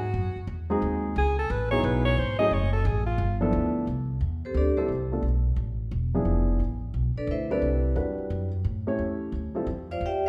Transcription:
Already playing: G#2 F#4
0.14 F#2
0.36 muted upright bass stroke
0.47 E2
0.70 G#3 C4 D#4 F#4 G#4
0.82 D#2
1.16 C#2 G#4
1.39 A4
1.50 A1 B4
1.71 F#3 B3 D#4 E4 G#4 C#5
1.83 B1 B4
2.05 C#5
2.17 G#1 C5
2.38 F#3 A3 C#4 E4 G#4 D#5
2.51 F#1 C#5
2.73 A4
2.85 A1 G#4
3.06 F4
3.18 G1
3.41 F3 B3 D4 E4 A4
3.53 D2
3.87 C2
4.21 E2
4.45 C4 G4 A4 C5
4.54 D2 D4 G4 A4 D5
4.77 G3 C4 D4 E4 G4 A4 C5
4.88 C2
5.12 A3 B3 D4 F4 A4
5.23 B1
5.56 A1
5.91 E1
6.14 F3 B3 D4 E4 G#4
6.25 F1
6.60 A1
6.94 B1
7.16 D4 A4 B4 D5, muted upright bass stroke
7.27 D2 E4 C5 E5
7.31 B4
7.50 G3 C4 D4 E4 A4 B4 D5
7.62 C2
7.95 E2 G3 D4 E4 F#4 B4
8.18 muted upright bass stroke
8.30 F#2
8.64 A2
8.87 A3 C#4 E4 G4 C#5
8.99 E2
9.32 D2
9.55 G3 C4 E4 F4 A4
9.67 F2
9.91 F4 C5 D5 F5
10.01 E2
10.06 G4 D5 E5 G5

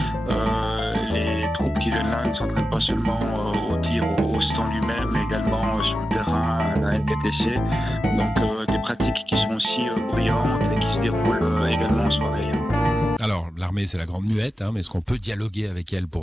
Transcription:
Already playing: A1 F3 C4 E4
0.00 A5
0.14 C5, high conga
0.30 A1 E5, high conga, low timbale, low agogo
0.46 A5, high conga, low agogo
0.63 G5, high conga
0.79 F5, high conga
0.95 E5, high conga, low agogo
1.10 E2 G3 C#4 E4 D5, high conga
1.27 C#5, high conga, low agogo
1.43 D5, high conga, low agogo
1.59 D2 E5, high conga
1.76 G5, high conga, low agogo
1.91 F3 C4 E4 F5, high conga, low agogo
2.08 E5, high conga
2.25 D5, high conga, low agogo
2.40 A1 C#5
2.57 C5, high conga, low conga, low agogo
2.74 high conga, low conga
2.89 A1, high conga, low agogo
3.05 high conga, low agogo
3.21 G3 C#4 E4, high conga, high timbale
3.39 high conga
3.54 high conga, low agogo
3.69 E2 G3 C#4 E4 D#5, high conga
3.86 E5, high conga, low agogo
4.02 F5, high conga, low timbale, low agogo
4.18 D2 G5, high conga, low timbale
4.34 G#5, high conga, low timbale, low agogo
4.50 F3 C4 E4 A5, high conga, low agogo
4.67 A#5, high conga
4.82 C6, high conga, low agogo
4.98 A1 D6
5.15 C6, high conga, low conga, low agogo
5.31 F3 C4 E4 E5, high conga
5.46 A1 A5, high conga, low agogo
5.63 C6, high conga, low agogo
5.75 G3 C6, high conga
5.80 C#4 E4 C#6
5.95 A#5, high conga
6.11 A5, high conga, low agogo
6.27 E2 G#5, high conga
6.43 G5, high conga, low agogo
6.59 G3 C#4 E4 E5, high conga, low agogo
6.75 D2, high conga, low timbale
6.92 high conga, low agogo
7.08 C6, high conga, low agogo
7.24 A#5, high conga
7.40 A5, high conga, low agogo
7.55 A1 F3 C4 E4 G5
7.72 F5, high conga, low conga, low agogo
7.88 E5, high conga, low conga
8.04 A1 F#5, high conga, low timbale, low agogo
8.20 F5, high conga, low agogo
8.36 A1 E5 G5 A5, high conga, high timbale
8.68 A1 E5 G5 A5, high conga, high timbale
9.00 A1 E5 G5 A5, high conga, high timbale
9.32 A1 E5 G5 A5, high conga, high timbale
9.64 F3 A3, high conga, low agogo
9.80 A3 A4 A5, high conga
9.96 A3 C4, high conga, low agogo
10.12 A1 F3 F4 F5
10.29 A3 D4, high conga, low conga, low agogo
10.44 D3 D4 D5, high conga, low conga
10.61 A1, high conga, low timbale, low agogo
10.76 E3 A3 C#4 E4 E5, high conga, low agogo
10.93 C#3 G3 A#3 C#4 C#5, high conga
11.10 F3 A3, high conga
11.25 G3 G4 G5, high conga, low agogo
11.41 E2 C#4 C#5 C#6, high conga
11.57 E3 G3, high conga, low agogo
11.73 E3 G3 G4 G5, high conga, low agogo
11.89 D2, high conga, low timbale
12.05 D4 D5 D6, high conga, low agogo
12.21 F3 A3, high conga, low agogo
12.38 A3 A4 A5, high conga
12.53 A3 C4, high conga, low agogo
12.69 A1 F3 A#3 D4 F4 F5
12.85 high conga, low conga, low agogo
13.01 D3 D4 D5, high conga, low conga

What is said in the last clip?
euh, les troupes qui viennent là ne s'entraînent pas seulement euh, au tir au, stand lui-même, mais également euh, sur le terrain, à la NTTC. Donc des pratiques qui sont aussi bruyantes et qui se déroulent également en soirée. Alors, l'armée, c'est la grande muette, hein, mais est-ce qu'on peut dialoguer avec elle pour